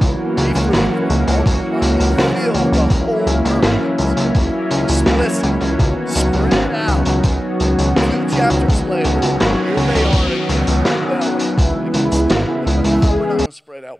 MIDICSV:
0, 0, Header, 1, 6, 480
1, 0, Start_track
1, 0, Tempo, 722892
1, 7, Time_signature, 4, 2, 24, 8
1, 8937, End_track
2, 0, Start_track
2, 0, Title_t, "Analog polysynth"
2, 0, Program_c, 0, 90
2, 7690, Note_on_c, 0, 64, 99
2, 8622, Note_off_c, 0, 64, 0
2, 8649, Note_on_c, 0, 68, 120
2, 8937, Note_off_c, 0, 68, 0
2, 8937, End_track
3, 0, Start_track
3, 0, Title_t, "Analog synth pad"
3, 0, Program_c, 1, 89
3, 0, Note_on_c, 1, 52, 75
3, 9, Note_on_c, 1, 58, 74
3, 9, Note_on_c, 1, 61, 75
3, 10, Note_on_c, 1, 54, 75
3, 10, Note_on_c, 1, 66, 89
3, 1909, Note_off_c, 1, 66, 0
3, 1928, Note_on_c, 1, 64, 88
3, 3821, Note_off_c, 1, 52, 0
3, 3822, Note_off_c, 1, 58, 0
3, 3829, Note_off_c, 1, 64, 0
3, 3848, Note_on_c, 1, 59, 71
3, 3848, Note_on_c, 1, 66, 83
3, 3849, Note_on_c, 1, 51, 78
3, 7661, Note_off_c, 1, 66, 0
3, 7662, Note_off_c, 1, 51, 0
3, 7662, Note_off_c, 1, 54, 0
3, 7662, Note_off_c, 1, 61, 0
3, 7690, Note_on_c, 1, 49, 81
3, 7690, Note_on_c, 1, 52, 74
3, 7690, Note_on_c, 1, 56, 72
3, 7690, Note_on_c, 1, 64, 87
3, 8937, Note_off_c, 1, 49, 0
3, 8937, Note_off_c, 1, 52, 0
3, 8937, Note_off_c, 1, 56, 0
3, 8937, Note_off_c, 1, 59, 0
3, 8937, Note_off_c, 1, 64, 0
3, 8937, End_track
4, 0, Start_track
4, 0, Title_t, "Analog synth bass"
4, 0, Program_c, 2, 38
4, 7, Note_on_c, 2, 37, 100
4, 105, Note_off_c, 2, 37, 0
4, 247, Note_on_c, 2, 37, 85
4, 345, Note_off_c, 2, 37, 0
4, 368, Note_on_c, 2, 37, 83
4, 465, Note_off_c, 2, 37, 0
4, 489, Note_on_c, 2, 32, 106
4, 586, Note_off_c, 2, 32, 0
4, 727, Note_on_c, 2, 37, 90
4, 825, Note_off_c, 2, 37, 0
4, 847, Note_on_c, 2, 37, 87
4, 945, Note_off_c, 2, 37, 0
4, 968, Note_on_c, 2, 37, 98
4, 1065, Note_off_c, 2, 37, 0
4, 1206, Note_on_c, 2, 37, 90
4, 1304, Note_off_c, 2, 37, 0
4, 1325, Note_on_c, 2, 37, 85
4, 1424, Note_off_c, 2, 37, 0
4, 1446, Note_on_c, 2, 37, 93
4, 1544, Note_off_c, 2, 37, 0
4, 1686, Note_on_c, 2, 37, 93
4, 1785, Note_off_c, 2, 37, 0
4, 1806, Note_on_c, 2, 37, 81
4, 1905, Note_off_c, 2, 37, 0
4, 1928, Note_on_c, 2, 37, 98
4, 2025, Note_off_c, 2, 37, 0
4, 2168, Note_on_c, 2, 37, 87
4, 2265, Note_off_c, 2, 37, 0
4, 2289, Note_on_c, 2, 37, 87
4, 2386, Note_off_c, 2, 37, 0
4, 2407, Note_on_c, 2, 32, 107
4, 2505, Note_off_c, 2, 32, 0
4, 2646, Note_on_c, 2, 37, 89
4, 2745, Note_off_c, 2, 37, 0
4, 2767, Note_on_c, 2, 37, 86
4, 2865, Note_off_c, 2, 37, 0
4, 2887, Note_on_c, 2, 37, 99
4, 2985, Note_off_c, 2, 37, 0
4, 3127, Note_on_c, 2, 37, 91
4, 3225, Note_off_c, 2, 37, 0
4, 3248, Note_on_c, 2, 37, 80
4, 3345, Note_off_c, 2, 37, 0
4, 3367, Note_on_c, 2, 37, 99
4, 3465, Note_off_c, 2, 37, 0
4, 3606, Note_on_c, 2, 37, 94
4, 3705, Note_off_c, 2, 37, 0
4, 3728, Note_on_c, 2, 37, 78
4, 3825, Note_off_c, 2, 37, 0
4, 3846, Note_on_c, 2, 37, 99
4, 3945, Note_off_c, 2, 37, 0
4, 4088, Note_on_c, 2, 37, 89
4, 4185, Note_off_c, 2, 37, 0
4, 4208, Note_on_c, 2, 37, 81
4, 4305, Note_off_c, 2, 37, 0
4, 4328, Note_on_c, 2, 32, 103
4, 4426, Note_off_c, 2, 32, 0
4, 4568, Note_on_c, 2, 37, 98
4, 4665, Note_off_c, 2, 37, 0
4, 4688, Note_on_c, 2, 37, 84
4, 4785, Note_off_c, 2, 37, 0
4, 4807, Note_on_c, 2, 37, 95
4, 4905, Note_off_c, 2, 37, 0
4, 5048, Note_on_c, 2, 37, 91
4, 5145, Note_off_c, 2, 37, 0
4, 5168, Note_on_c, 2, 37, 84
4, 5266, Note_off_c, 2, 37, 0
4, 5287, Note_on_c, 2, 37, 97
4, 5385, Note_off_c, 2, 37, 0
4, 5527, Note_on_c, 2, 37, 89
4, 5625, Note_off_c, 2, 37, 0
4, 5646, Note_on_c, 2, 37, 82
4, 5744, Note_off_c, 2, 37, 0
4, 5767, Note_on_c, 2, 37, 98
4, 5865, Note_off_c, 2, 37, 0
4, 6007, Note_on_c, 2, 37, 90
4, 6105, Note_off_c, 2, 37, 0
4, 6127, Note_on_c, 2, 37, 81
4, 6225, Note_off_c, 2, 37, 0
4, 6247, Note_on_c, 2, 32, 107
4, 6345, Note_off_c, 2, 32, 0
4, 6486, Note_on_c, 2, 37, 93
4, 6585, Note_off_c, 2, 37, 0
4, 6607, Note_on_c, 2, 37, 81
4, 6705, Note_off_c, 2, 37, 0
4, 6727, Note_on_c, 2, 37, 97
4, 6825, Note_off_c, 2, 37, 0
4, 6966, Note_on_c, 2, 37, 90
4, 7064, Note_off_c, 2, 37, 0
4, 7087, Note_on_c, 2, 37, 82
4, 7185, Note_off_c, 2, 37, 0
4, 7687, Note_on_c, 2, 37, 97
4, 7785, Note_off_c, 2, 37, 0
4, 7928, Note_on_c, 2, 37, 91
4, 8025, Note_off_c, 2, 37, 0
4, 8046, Note_on_c, 2, 37, 87
4, 8144, Note_off_c, 2, 37, 0
4, 8166, Note_on_c, 2, 32, 108
4, 8265, Note_off_c, 2, 32, 0
4, 8408, Note_on_c, 2, 37, 89
4, 8505, Note_off_c, 2, 37, 0
4, 8527, Note_on_c, 2, 37, 83
4, 8625, Note_off_c, 2, 37, 0
4, 8648, Note_on_c, 2, 37, 101
4, 8745, Note_off_c, 2, 37, 0
4, 8888, Note_on_c, 2, 37, 89
4, 8937, Note_off_c, 2, 37, 0
4, 8937, End_track
5, 0, Start_track
5, 0, Title_t, "Noise sweep"
5, 0, Program_c, 3, 103
5, 5767, Note_on_c, 3, 60, 59
5, 7687, Note_off_c, 3, 60, 0
5, 8937, End_track
6, 0, Start_track
6, 0, Title_t, "Drums"
6, 8, Note_on_c, 9, 36, 116
6, 9, Note_on_c, 9, 42, 102
6, 74, Note_off_c, 9, 36, 0
6, 75, Note_off_c, 9, 42, 0
6, 248, Note_on_c, 9, 42, 70
6, 314, Note_off_c, 9, 42, 0
6, 366, Note_on_c, 9, 42, 76
6, 432, Note_off_c, 9, 42, 0
6, 487, Note_on_c, 9, 38, 115
6, 489, Note_on_c, 9, 42, 98
6, 553, Note_off_c, 9, 38, 0
6, 556, Note_off_c, 9, 42, 0
6, 730, Note_on_c, 9, 42, 68
6, 796, Note_off_c, 9, 42, 0
6, 847, Note_on_c, 9, 42, 83
6, 913, Note_off_c, 9, 42, 0
6, 968, Note_on_c, 9, 36, 115
6, 971, Note_on_c, 9, 42, 96
6, 1034, Note_off_c, 9, 36, 0
6, 1037, Note_off_c, 9, 42, 0
6, 1208, Note_on_c, 9, 42, 80
6, 1274, Note_off_c, 9, 42, 0
6, 1330, Note_on_c, 9, 42, 68
6, 1396, Note_off_c, 9, 42, 0
6, 1450, Note_on_c, 9, 42, 95
6, 1451, Note_on_c, 9, 38, 117
6, 1517, Note_off_c, 9, 42, 0
6, 1518, Note_off_c, 9, 38, 0
6, 1689, Note_on_c, 9, 42, 80
6, 1755, Note_off_c, 9, 42, 0
6, 1814, Note_on_c, 9, 42, 75
6, 1880, Note_off_c, 9, 42, 0
6, 1927, Note_on_c, 9, 36, 112
6, 1927, Note_on_c, 9, 42, 100
6, 1993, Note_off_c, 9, 42, 0
6, 1994, Note_off_c, 9, 36, 0
6, 2171, Note_on_c, 9, 42, 66
6, 2237, Note_off_c, 9, 42, 0
6, 2293, Note_on_c, 9, 42, 82
6, 2360, Note_off_c, 9, 42, 0
6, 2408, Note_on_c, 9, 38, 111
6, 2412, Note_on_c, 9, 42, 93
6, 2474, Note_off_c, 9, 38, 0
6, 2478, Note_off_c, 9, 42, 0
6, 2645, Note_on_c, 9, 42, 68
6, 2711, Note_off_c, 9, 42, 0
6, 2768, Note_on_c, 9, 42, 72
6, 2834, Note_off_c, 9, 42, 0
6, 2886, Note_on_c, 9, 42, 93
6, 2887, Note_on_c, 9, 36, 114
6, 2952, Note_off_c, 9, 42, 0
6, 2954, Note_off_c, 9, 36, 0
6, 3125, Note_on_c, 9, 42, 76
6, 3192, Note_off_c, 9, 42, 0
6, 3245, Note_on_c, 9, 42, 67
6, 3312, Note_off_c, 9, 42, 0
6, 3361, Note_on_c, 9, 38, 119
6, 3365, Note_on_c, 9, 42, 92
6, 3427, Note_off_c, 9, 38, 0
6, 3432, Note_off_c, 9, 42, 0
6, 3607, Note_on_c, 9, 42, 74
6, 3673, Note_off_c, 9, 42, 0
6, 3723, Note_on_c, 9, 42, 75
6, 3789, Note_off_c, 9, 42, 0
6, 3847, Note_on_c, 9, 36, 108
6, 3848, Note_on_c, 9, 42, 95
6, 3913, Note_off_c, 9, 36, 0
6, 3914, Note_off_c, 9, 42, 0
6, 4085, Note_on_c, 9, 42, 77
6, 4152, Note_off_c, 9, 42, 0
6, 4204, Note_on_c, 9, 42, 72
6, 4270, Note_off_c, 9, 42, 0
6, 4323, Note_on_c, 9, 42, 97
6, 4328, Note_on_c, 9, 38, 114
6, 4390, Note_off_c, 9, 42, 0
6, 4394, Note_off_c, 9, 38, 0
6, 4567, Note_on_c, 9, 42, 65
6, 4634, Note_off_c, 9, 42, 0
6, 4684, Note_on_c, 9, 42, 77
6, 4750, Note_off_c, 9, 42, 0
6, 4804, Note_on_c, 9, 42, 100
6, 4807, Note_on_c, 9, 36, 111
6, 4871, Note_off_c, 9, 42, 0
6, 4873, Note_off_c, 9, 36, 0
6, 5045, Note_on_c, 9, 42, 77
6, 5112, Note_off_c, 9, 42, 0
6, 5170, Note_on_c, 9, 42, 66
6, 5236, Note_off_c, 9, 42, 0
6, 5288, Note_on_c, 9, 38, 106
6, 5290, Note_on_c, 9, 42, 99
6, 5354, Note_off_c, 9, 38, 0
6, 5356, Note_off_c, 9, 42, 0
6, 5526, Note_on_c, 9, 42, 72
6, 5593, Note_off_c, 9, 42, 0
6, 5645, Note_on_c, 9, 42, 79
6, 5711, Note_off_c, 9, 42, 0
6, 5767, Note_on_c, 9, 36, 108
6, 5773, Note_on_c, 9, 42, 108
6, 5833, Note_off_c, 9, 36, 0
6, 5840, Note_off_c, 9, 42, 0
6, 6005, Note_on_c, 9, 42, 74
6, 6071, Note_off_c, 9, 42, 0
6, 6123, Note_on_c, 9, 42, 80
6, 6189, Note_off_c, 9, 42, 0
6, 6243, Note_on_c, 9, 42, 94
6, 6247, Note_on_c, 9, 38, 124
6, 6310, Note_off_c, 9, 42, 0
6, 6313, Note_off_c, 9, 38, 0
6, 6490, Note_on_c, 9, 42, 71
6, 6556, Note_off_c, 9, 42, 0
6, 6608, Note_on_c, 9, 42, 81
6, 6675, Note_off_c, 9, 42, 0
6, 6723, Note_on_c, 9, 42, 93
6, 6727, Note_on_c, 9, 36, 111
6, 6789, Note_off_c, 9, 42, 0
6, 6793, Note_off_c, 9, 36, 0
6, 6967, Note_on_c, 9, 42, 80
6, 7034, Note_off_c, 9, 42, 0
6, 7086, Note_on_c, 9, 42, 68
6, 7152, Note_off_c, 9, 42, 0
6, 7206, Note_on_c, 9, 38, 116
6, 7207, Note_on_c, 9, 42, 102
6, 7272, Note_off_c, 9, 38, 0
6, 7274, Note_off_c, 9, 42, 0
6, 7445, Note_on_c, 9, 42, 81
6, 7512, Note_off_c, 9, 42, 0
6, 7565, Note_on_c, 9, 42, 75
6, 7632, Note_off_c, 9, 42, 0
6, 7687, Note_on_c, 9, 36, 112
6, 7692, Note_on_c, 9, 42, 107
6, 7754, Note_off_c, 9, 36, 0
6, 7758, Note_off_c, 9, 42, 0
6, 7927, Note_on_c, 9, 42, 77
6, 7994, Note_off_c, 9, 42, 0
6, 8046, Note_on_c, 9, 42, 70
6, 8113, Note_off_c, 9, 42, 0
6, 8165, Note_on_c, 9, 42, 105
6, 8171, Note_on_c, 9, 38, 123
6, 8231, Note_off_c, 9, 42, 0
6, 8237, Note_off_c, 9, 38, 0
6, 8412, Note_on_c, 9, 42, 78
6, 8478, Note_off_c, 9, 42, 0
6, 8527, Note_on_c, 9, 42, 78
6, 8593, Note_off_c, 9, 42, 0
6, 8647, Note_on_c, 9, 42, 108
6, 8648, Note_on_c, 9, 36, 115
6, 8713, Note_off_c, 9, 42, 0
6, 8714, Note_off_c, 9, 36, 0
6, 8888, Note_on_c, 9, 42, 74
6, 8937, Note_off_c, 9, 42, 0
6, 8937, End_track
0, 0, End_of_file